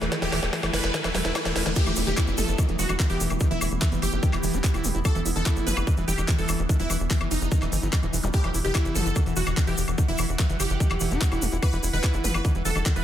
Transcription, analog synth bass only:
0.02 0.09 E1 medium
0.22 0.29 E1 medium
0.32 0.40 E1 loud
0.43 0.50 E1 medium
0.63 0.70 F#1 medium
0.73 0.81 F#1 loud
0.84 0.91 F#1 medium
1.04 1.12 E1 medium
1.15 1.22 E1 loud
1.25 1.32 E1 medium
1.45 1.53 E1 medium
1.56 1.63 E1 loud
1.66 1.73 E1 medium
1.87 1.94 E1 medium
1.97 2.04 E1 loud
2.07 2.14 E1 medium
2.28 2.35 F#1 medium
2.38 2.45 F#1 loud
2.48 2.55 F#1 medium
2.69 2.76 E1 medium
2.79 2.86 E1 loud
2.89 2.96 E1 medium
3.10 3.17 E1 medium
3.20 3.27 E1 loud
3.30 3.38 E1 medium
3.51 3.58 E1 medium
3.61 3.68 E1 loud
3.71 3.79 E1 medium
3.92 3.99 F#1 medium
4.02 4.09 F#1 loud
4.12 4.20 F#1 medium
4.33 4.40 E1 medium
4.43 4.51 E1 loud
4.54 4.61 E1 medium
4.74 4.81 E1 medium
4.84 4.92 E1 loud
4.95 5.02 E1 medium
5.15 5.22 E1 medium
5.26 5.33 E1 loud
5.36 5.43 E1 medium
5.56 5.64 F#1 medium
5.67 5.74 F#1 loud
5.77 5.84 F#1 medium
5.97 6.05 E1 medium
6.08 6.15 E1 loud
6.18 6.25 E1 medium
6.39 6.46 E1 medium
6.49 6.56 E1 loud
6.59 6.66 E1 medium
6.80 6.87 E1 medium
6.90 6.97 E1 loud
7.00 7.07 E1 medium
7.21 7.28 F#1 medium
7.31 7.38 F#1 loud
7.41 7.49 F#1 medium
7.62 7.69 E1 medium
7.72 7.79 G1 loud
7.82 7.90 G1 medium
8.03 8.10 E1 medium
8.13 8.20 E1 loud
8.23 8.31 E1 medium
8.44 8.51 E1 medium
8.54 8.62 E1 loud
8.65 8.72 E1 medium
8.85 8.92 F#1 medium
8.95 9.03 F#1 loud
9.06 9.13 F#1 medium
9.26 9.33 E1 medium
9.37 9.44 E1 loud
9.47 9.54 E1 medium
9.67 9.75 E1 medium
9.78 9.85 E1 loud
9.88 9.95 E1 medium
10.08 10.16 E1 medium
10.19 10.26 E1 loud
10.29 10.36 E1 medium
10.50 10.57 F#1 medium
10.60 10.67 F#1 loud
10.70 10.77 F#1 medium
10.91 10.98 E1 medium
11.01 11.08 E1 loud
11.11 11.18 E1 medium
11.32 11.39 E1 medium
11.42 11.49 E1 loud
11.52 11.59 E1 medium
11.73 11.80 E1 medium
11.83 11.90 E1 loud
11.93 12.01 E1 medium
12.14 12.21 F#1 medium
12.24 12.31 F#1 medium
12.34 12.42 F#1 medium
12.55 12.62 E1 medium
12.65 12.72 E1 loud
12.76 12.83 E1 medium
12.96 13.03 E1 medium

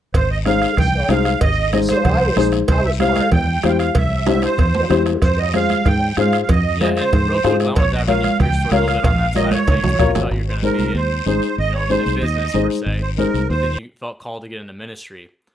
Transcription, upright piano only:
0.45 0.68 D#4 medium
0.45 0.68 G#4 medium
0.45 0.69 C5 medium
1.08 1.31 D#4 medium
1.08 1.31 G#4 medium
1.08 1.32 C5 medium
1.72 1.95 D#4 medium
1.72 1.95 G#4 medium
1.72 1.95 C5 medium
2.36 2.59 D#4 medium
2.36 2.59 G#4 medium
2.36 2.59 C5 loud
2.99 3.22 E4 medium
2.99 3.22 G4 medium
2.99 3.22 C5 medium
3.63 3.86 E4 medium
3.63 3.86 G4 medium
3.63 3.86 C5 medium
4.26 4.49 E4 medium
4.26 4.49 G4 medium
4.26 4.49 C5 medium
4.89 5.12 E4 medium
4.89 5.12 G4 medium
4.89 5.13 C5 medium
5.54 5.76 F4 medium
5.54 5.76 G#4 medium
5.54 5.76 C5 medium
6.17 6.39 F4 medium
6.17 6.40 G#4 medium
6.17 6.40 C5 medium
6.81 7.03 F4 medium
6.81 7.03 G#4 medium
6.81 7.03 C5 medium
7.44 7.66 F4 medium
7.44 7.67 G#4 medium
7.44 7.67 C5 loud
8.07 8.30 F4 medium
8.07 8.30 A#4 medium
8.07 8.30 C#5 medium
8.72 8.94 F4 medium
8.72 8.94 A#4 medium
8.72 8.94 C#5 medium
9.35 9.57 F4 medium
9.35 9.58 A#4 medium
9.35 9.58 C#5 medium
9.99 10.21 F4 medium
9.99 10.22 A#4 medium
9.99 10.22 C#5 medium
10.63 10.85 D#4 medium
10.63 10.85 G#4 medium
10.63 10.85 C5 medium
11.26 11.49 D#4 medium
11.26 11.49 G#4 medium
11.26 11.49 C5 medium
11.89 12.12 D#4 medium
11.89 12.12 G#4 medium
11.89 12.13 C5 medium
12.54 12.76 D#4 medium
12.54 12.77 G#4 medium
12.54 12.77 C5 medium
13.18 13.40 D#4 medium
13.18 13.40 G#4 medium
13.18 13.41 C5 medium

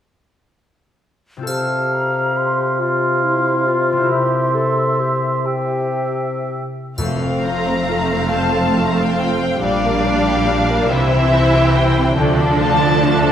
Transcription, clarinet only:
1.47 2.82 G4 soft
2.80 3.25 F4 soft
3.24 3.66 E4 soft
3.67 4.13 F4 soft
4.12 4.57 G4 soft
4.55 5.02 A4 soft
5.00 5.46 G4 soft
5.47 6.61 G4 soft

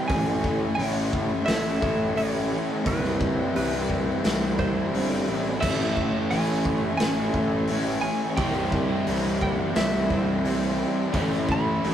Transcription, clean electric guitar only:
0.08 0.75 G#5 loud
0.75 1.45 F#5 loud
1.46 2.18 E5 loud
2.17 2.87 C#5 loud
2.87 3.55 B4 medium
3.56 4.59 B4 medium
4.59 5.65 C5 loud
5.61 6.30 E5 medium
6.31 6.96 G#5 medium
6.97 8.00 G#5 loud
8.01 8.36 G#5 loud
8.37 9.42 G5 loud
9.42 9.76 F#5 medium
9.77 10.76 E5 medium
11.52 11.93 B5 loud

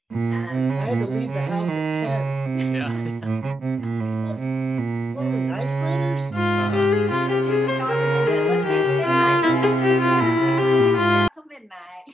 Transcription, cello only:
0.12 0.48 A#2 medium
0.51 0.72 C3 medium
0.70 0.89 C#3 medium
0.90 1.09 A#2 medium
1.09 1.28 C3 medium
1.29 1.50 C#3 medium
1.48 1.70 F3 medium
1.68 2.08 D#3 medium
2.07 2.47 C#3 medium
2.46 2.84 C3 medium
2.85 3.23 A#2 medium
3.23 3.42 A2 medium
3.42 3.50 C#3 medium
3.62 3.80 C3 medium
3.81 4.02 A#2 medium
4.01 4.39 A2 medium
4.39 4.80 C3 medium
4.79 5.17 A#2 medium
5.18 5.55 C3 medium
5.55 6.32 C#3 medium
6.34 7.13 G#2 medium
7.11 7.88 C3 medium
7.89 8.29 C#3 medium
8.28 8.48 D#3 medium
8.47 8.66 F3 medium
8.66 8.86 D#3 medium
8.87 9.05 C#3 medium
9.06 9.25 C3 medium
9.25 9.33 C#3 medium
9.45 10.23 C3 medium
10.22 10.41 A#2 medium
10.41 10.62 C#3 medium
10.61 10.81 C3 medium
10.79 11.00 A#2 medium
10.99 11.28 G#2 medium

